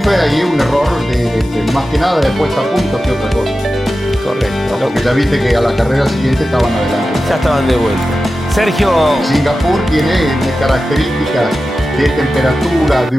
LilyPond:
<<
  \new Staff \with { instrumentName = "Electric slide guitar" } { \time 4/4 \key g \lydian \tempo 4 = 110 r1 | g'16 a'16 b'16 d''4. e''16 d''16 b'16 a'8 g'8 | r1 | r1 |
r1 | <d' b'>8 <d' b'>8 <d' b'>8 <fis' a'>8 <fis' a'>8 <fis' a'>8 <d' fis'>8 <d' fis'>8 | }
  \new Staff \with { instrumentName = "Twelve-string acoustic guitar" } { \time 4/4 \key g \lydian <bes, d bes d' f'>8 <d bes d' f'>16 <bes d' f'>16 <bes, d bes d' f'>16 <bes d' f'>16 <d bes d' f'>16 <bes d' f'>8 <bes d' f'>8 <bes d' f'>16 <bes, d bes d' f'>16 <bes d' f'>16 <d bes d' f'>8 | <g a d' g'>8 <g a d' g'>16 <a d' g'>16 <g a d' g'>16 <a d' g'>16 <g a d' g'>16 <a d' g'>8 <a d' g'>8 <a d' g'>16 <g a d' g'>8 <g a d' g'>8 | <g a d' g'>8 <g a d' g'>16 <a d' g'>16 <g a d' g'>16 <a d' g'>16 <g a d' g'>16 <a d' g'>8 <a d' g'>8 <a d' g'>16 <g a d' g'>8 <g a d' g'>8 | <f, c f a c' f'>8 <f a c' f'>16 <f a c' f'>16 <f, c f a c' f'>16 <f a c' f'>16 <f a c' f'>16 <f a c' f'>8 <f a c' f'>8 <f a c' f'>16 <f, c f a c' f'>16 <f a c' f'>16 <f a c' f'>8 |
<f, c f a c' f'>8 <f a c' f'>16 <f a c' f'>16 <f, c f a c' f'>16 <f a c' f'>16 <f a c' f'>16 <f a c' f'>8 <f a c' f'>8 <f a c' f'>16 <f, c f a c' f'>16 <f a c' f'>16 <f a c' f'>8 | <d a d' fis'>8 <d a d' fis'>16 <a d' fis'>16 <d a d' fis'>16 <a d' fis'>16 <d a d' fis'>16 <a d' fis'>8 <a d' fis'>8 <a d' fis'>16 <d a d' fis'>16 <a d' fis'>16 <d a d' fis'>8 | }
  \new Staff \with { instrumentName = "Overdriven electric guitar" } { \time 4/4 \key g \lydian r1 | r1 | r1 | <f, c f a c' f'>2 <f, c f a c' f'>2 |
<f, c f a c' f'>2 <f, c f a c' f'>2 | <d a d' fis'>2 <d a d' fis'>2 | }
  \new Staff \with { instrumentName = "Fingered electric bass" } { \clef bass \time 4/4 \key g \lydian bes,,8 r8 bes,,16 r16 bes,,2 r8 | g,,8 r8 g,,16 r16 g,,2 r8 | g,,8 r8 g,,16 r16 g,,4 cis,8 d,8 e,8 | f,,8 r8 f,,16 r16 f,,2 r8 |
f,,8 r8 f,,16 r16 f,,2 r8 | d,8 r8 d,16 r16 d,2 r8 | }
  \new DrumStaff \with { instrumentName = "Drums" } \drummode { \time 4/4 <hho bd>8 hho8 <hho sn>8 <hho bd>8 <hho bd>8 <hho bd>8 <hho sn>8 <hho bd>8 | <hho bd>8 hho8 <hho sn>8 <hho bd>8 <hho bd>8 hho8 <hho sn>8 <hho bd>8 | <hho bd>8 hho8 <hho sn>8 <hho bd>8 <hho bd>8 <hho bd>8 <hho sn>8 <hho bd>8 | <hho bd>8 hho8 <hho sn>8 <hho bd>8 <hho bd>8 hho8 <hho sn>8 <hho bd>8 |
<hho bd>8 hho8 <hho sn>8 <hho bd>8 <hho bd>8 <hho bd>8 <hho sn>8 <hho bd>8 | <hho bd>8 hho8 <hho sn>8 <hho bd>8 <hho bd>8 hho8 <hho sn>8 <hho bd>8 | }
>>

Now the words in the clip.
fue ahí un error de, más que nada de puesta a punto que otra cosa. Correcto. porque ya viste que a la carrera siguiente estaban adelante otra Ya estaban de vuelta. Sergio. Singapur tiene características de temperatura, de